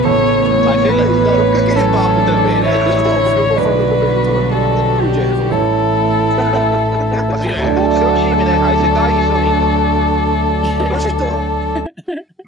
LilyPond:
<<
  \new Staff \with { instrumentName = "Violin" } { \time 4/4 \key d \major \tempo 4 = 59 cis''8 cis''8 b'4 a'4 cis''4 | b'4 a'8 g'8 a'4.~ a'16 r16 | a'1 | }
  \new Staff \with { instrumentName = "Grand piano" } { \time 4/4 \key d \major a'4~ a'16 b'16 cis''16 b'16 a'4 e''4 | d''2 cis''4 r4 | <d, d a fis' d'' fis''>1 | }
  \new Staff \with { instrumentName = "Grand piano" } { \clef bass \time 4/4 \key d \major a,,4 e,2. | b,,4 <g' d''>4 a,,4 <e' e''>4 | r1 | }
  \new Staff \with { instrumentName = "Analog synth pad" } { \time 4/4 \key d \major <a e' cis''>1 | <g b d''>2 <a e' e''>2 | <a fis' d''>1 | }
  \new Staff \with { instrumentName = "Viola" } { \time 4/4 \key d \major b2 cis'8 d'8 e'4 | fis'2 e'4.~ e'16 r16 | d'1 | }
  \new Staff \with { instrumentName = "Cello" } { \clef bass \time 4/4 \key d \major cis4 e4 fis4 e8 d8~ | d2 e4.~ e16 r16 | fis1 | }
  \new Staff \with { instrumentName = "Double bass" } { \clef bass \time 4/4 \key d \major a,,1 | b,,2 a,,2 | d,1 | }
>>